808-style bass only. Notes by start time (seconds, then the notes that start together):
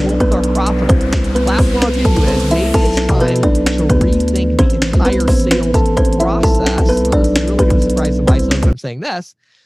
Already playing: B1
0.20 B1
0.89 C2
1.13 C2
1.59 C2
2.05 C2
2.74 B1
3.09 B2
3.43 B1
3.89 D2
4.59 A1
4.93 C2
5.28 A1
5.74 A1
5.97 A1
6.43 B1
6.78 B1
7.01 C2
7.12 B1
7.59 B1
8.28 C2
8.63 C2